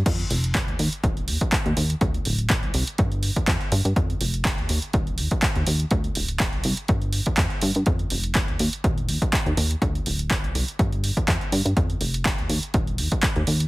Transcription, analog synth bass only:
X:1
M:4/4
L:1/16
Q:"Swing 16ths" 1/4=123
K:Fmix
V:1 name="Analog synth bass" clef=bass
F,, z F,,,3 E,, E,, z E,,,2 E,, z2 E,, E,, z | D,, z D,,,3 C,, C,, z G,,3 F,, F,, z G,, G,, | F,, z F,,,3 E,, E,, z E,,,2 E,, z2 E,, E,, z | D,, z D,,,3 C,, C,, z G,,3 F,, F,, z G,, G,, |
F,, z F,,,3 E,, E,, z E,,,2 E,, z2 E,, E,, z | D,, z D,,,3 C,, C,, z G,,3 F,, F,, z G,, G,, | F,, z F,,,3 E,, E,, z E,,,2 E,, z2 E,, E,, z |]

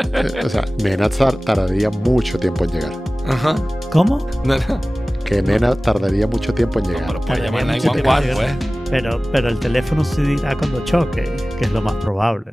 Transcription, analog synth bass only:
X:1
M:4/4
L:1/16
Q:1/4=119
K:Fm
V:1 name="Analog synth bass" clef=bass
z16 | z16 | B,,, z B,,, B,,, B,,, B,,, B,,, B,,, B,,, z B,,, B,,, B,,, z B,,, B,, | A,,, z A,,, A,,, A,,, A,,, A,,, A,,, A,,, z A,,, A,, A,,, z A,, A,,, |
F,,, z F,,, F,,, F,,, F,,, F,,, F,,, F,,, z F,,, F,,, F,,, z F,,, F,, | F,,, z F,,, F,,, F,,, F,,, F,,, F,,, F,,, z F,,, F,,, F,,, z F,,, F,, |]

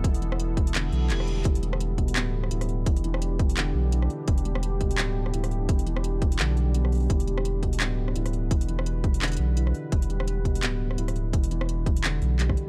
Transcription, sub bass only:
X:1
M:4/4
L:1/8
Q:"Swing 16ths" 1/4=170
K:Em
V:1 name="Sub bass" clef=bass
E,,,4 E,,, B,,, E,,,2 | E,,,4 D,,,2 D,,,2 | E,,,4 E,,, B,,,2 z | E,,,4 D,,,2 D,,,2 |
E,,,4 B,,,4 | E,,,4 D,,,2 D,,,2 | E,,,4 E,,, B,,,2 z | E,,,4 D,,,2 D,,,2 |
E,,,4 E,,, B,,,2 z |]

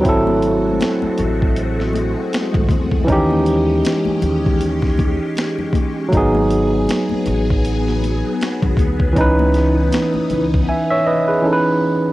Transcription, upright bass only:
X:1
M:4/4
L:1/16
Q:"Swing 16ths" 1/4=79
K:G#phr
V:1 name="Upright bass" clef=bass
G,,,4 z2 A,,,4- A,,, z2 G,,, E,,2 | D,,4 z2 D,,4- D,, z4 z | G,,,4 z2 A,,,4- A,,, z2 G,,, =D,,2 | C,,4 z2 C,,2 z8 |]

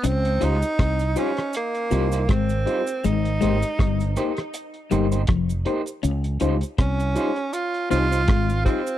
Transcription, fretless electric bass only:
X:1
M:4/4
L:1/16
Q:"Swing 16ths" 1/4=80
K:Dblyd
V:1 name="Fretless electric bass" clef=bass
D,,2 D,, z C,,2 z4 C,,2 A,,,2 z2 | A,,,2 A,,, z G,,,2 z4 G,,,2 F,,,2 z2 | D,,2 D,, z C,,2 z4 C,,2 A,,,2 z2 |]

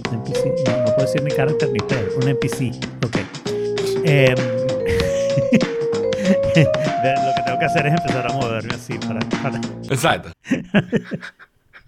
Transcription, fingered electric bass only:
X:1
M:4/4
L:1/16
Q:"Swing 16ths" 1/4=97
K:Ab
V:1 name="Fingered electric bass" clef=bass
C,,3 z3 B,,,4- B,,, C,, z4 | C,,3 z3 B,,,4- B,,, C,, z2 A,,,2 | B,,,3 z3 A,,,4- A,,, C,, z4 | B,,,3 z3 A,,,2 z B,,, B,,2 B,,2 B,,,2 |]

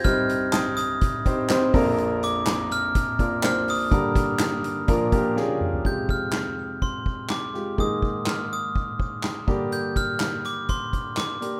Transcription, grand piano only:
X:1
M:4/4
L:1/8
Q:1/4=124
K:Fdor
V:1 name="Grand piano"
[CEGc]3 z2 [CEGc] [CEGc] [B,DFB]- | [B,DFB]2 z3 [B,DFB] [B,DFc]2 | [B,DGB]3 z [B,DFB] [B,DFG] [B,_D=DFA]2 | [A,FG]3 z4 [A,FG] |
[B,EA]3 z4 [B,DG]- | [B,DG]2 z4 z [B,DG] |]
V:2 name="Grand piano" clef=bass
[C,,G,,]6- [C,,G,,] [B,,,F,,]- | [B,,,F,,]6- [B,,,F,,] z | [G,,D,]4 [B,,F,]4 | [F,,C,]8 |
[A,,E,]6- [A,,E,] [G,,D,]- | [G,,D,]6- [G,,D,] z |]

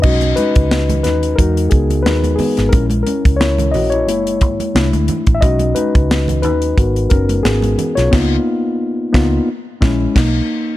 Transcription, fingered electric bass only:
X:1
M:4/4
L:1/16
Q:"Swing 16ths" 1/4=89
K:B
V:1 name="Fingered electric bass" clef=bass
B,,,2 z C,,3 D,,2 E,,2 C,,2 D,,2 z G,,, | A,,,2 z C,,3 A,,,2 F,,,2 G,,, z =C,, =D,, z =A,,, | B,,,2 z C,,3 D,,2 G,,,2 F,,,2 G,,,2 z B,,, | C,,2 z4 C,,2 z2 A,,,2 B,,,2 z2 |]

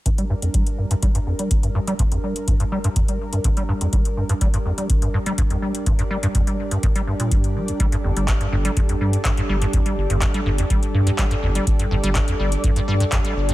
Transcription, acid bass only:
X:1
M:4/4
L:1/16
Q:1/4=124
K:C
V:1 name="Acid bass" clef=bass
G,, G, G,, F,, G, z G,, G,, G, G,, F,, G, z G,, G,, G, | G,, F,, G, z G,, G,, G, G,, F,, G, z G,, G,, G, G,, F,, | G, z G,, G,, G, G,, F,, G, z G,, G,, G, G,, F,, G, z | G,, G,, G, G,, F,, G, z G,, G,, G, G,, _B,, G,,2 G, G,,, |
G, G,, F,, G, z G,, G,, G, G,, F,, G, z G,, G,, G, G,, | F,, G, z G,, G,, G, G,, F,, G, z G,, G,, G, G,, F,, G, | z G,, G,, G, G,, F,, G, z G,, G,, G, G,, F,, G, z G,, |]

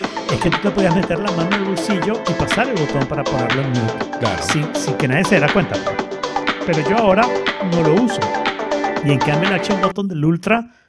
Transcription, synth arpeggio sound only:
X:1
M:4/4
L:1/16
Q:1/4=121
K:Am
V:1 name="Synth arpeggio sound"
A, a c a A C E A A, A, c A, A A, E e | A A, c A e E A A, A, E c A e E C A, | G, g B g G B, D G G, G, B G, G G, D d | G G, B G d D G G, G, D B G d D B, G, |
G, g A g G A, D G G, G, A G, G G, D d |]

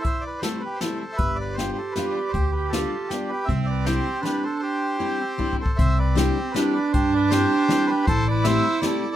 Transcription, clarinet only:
X:1
M:3/4
L:1/8
Q:"Swing" 1/4=157
K:C
V:1 name="Clarinet"
E4 z2 | G6- | G6 | C4 D2- |
D2 E C2 z | C4 D2- | D6 | E6 |]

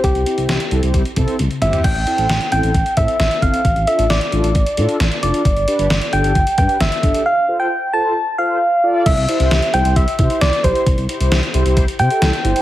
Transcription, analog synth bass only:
X:1
M:4/4
L:1/16
Q:1/4=133
K:C
V:1 name="Analog synth bass" clef=bass
C,, C,, z C,, C,, z C,, C,, C,, z C, z C,, z G,,, z | A,,, A,,, z A,,, A,,, z A,,, A,,, A,,, z A,, z A,,, z G,,, z | A,,, A,,, z A,,, A,,, z A,,, A,,, A,,, z A,, z A,,, z F,,, z | G,,, G,,, z G,,, G,,, z G,,, G,,, G,,, z G,, z G,,, z G,,, z |
z16 | C,, C,, z C,, C,, z C,, C,, C,, z C, z C,, z B,,, z | C,, C,, z C,, C,, z C,, C,, C,, z C, z C,, z G,,, z |]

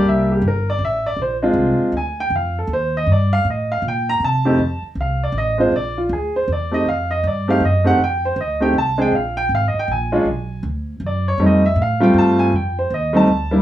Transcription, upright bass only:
X:1
M:3/4
L:1/8
Q:"Swing" 1/4=159
K:Fmix
V:1 name="Upright bass" clef=bass
C,,2 G,,,2 A,,,2 | B,,,2 C,, z D,,2 | F,,2 E,,2 G,,2 | A,,2 B,,2 C,2 |
F,, z C,,2 A,,,2 | B,,,2 D,,2 =E,,2 | F,,2 G,,2 _G,,2 | F,,2 D,,2 C,,2 |
B,,,2 _A,,, z B,,,2 | =B,,,2 D,,2 ^F,,2 | F,,2 A,,2 G,,2 | F,,2 E,,2 D,,2 |]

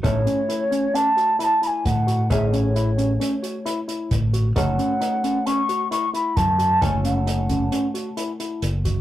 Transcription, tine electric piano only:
X:1
M:5/4
L:1/8
Q:1/4=133
K:Alyd
V:1 name="Tine electric piano"
D C E C C F E E2 F | D C E C C F E E2 F | D C D C C F E E2 F | D C D C C F E E2 F |]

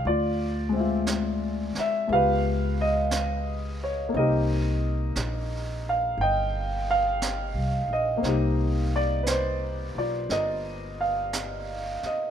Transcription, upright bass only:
X:1
M:4/4
L:1/8
Q:"Swing" 1/4=59
K:Cm
V:1 name="Upright bass" clef=bass
D,,3 z _D,,4 | C,,2 B,,,2 G,,,2- (3G,,, C,, B,,, | C,,3 =B,,, G,,,3 z |]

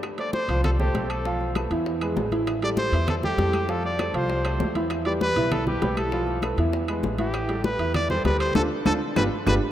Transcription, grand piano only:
X:1
M:4/4
L:1/8
Q:1/4=197
K:Flyd
V:1 name="Grand piano"
z [A,Ac]2 [F,Ff]2 [A,Ac] [A,Ac]2 | [F,Ff]2 [A,AB] [E,Ee]2 [^G,^GB]2 [E,Ee]- | [E,Ee] [G,GA]2 [E,Ee]2 [G,GA] [G,GA]2 | [F,Ff]2 [A,Ac] [F,Ff]2 [A,Ac]2 [E,Ee]- |
[E,Ee] [G,GB]2 [E,Ee]2 [G,GB] [G,GB]2 | [F,Ff]2 [A,AB] [E,Ee]2 [^G,^GB]2 [E,Ee]- | [E,Ee] [G,GA]2 [E,Ee]2 [G,GA] [G,GA]2 | [DFA] z [DFA] z [DFG] z [DFG] z |]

